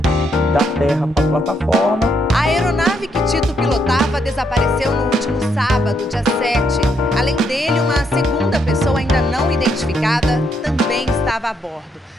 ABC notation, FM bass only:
X:1
M:4/4
L:1/16
Q:1/4=106
K:Eb
V:1 name="FM bass" clef=bass
E,,2 E,,2 z E,, E,2 E,2 z E,, z2 A,,,2 | B,,,2 B,,,2 z2 B,,,2 B,, B,, z F,, D,,2 G,,,2 | A,,,2 A,,,2 z A,,, A,,2 A,,2 z A,,, z2 C,,2 | C,,2 C,,2 z2 B,,2 C, C, z G,, E,,2 D,,2 |
E,,2 E,,2 z E,, E,2 E,2 z E,, z2 A,,,2 |]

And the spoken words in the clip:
da terra para as plataformas. A aeronave que Tito pilotava desapareceu no último sábado, dia 7. Além dele, uma segunda pessoa ainda não identificada também estava a bordo.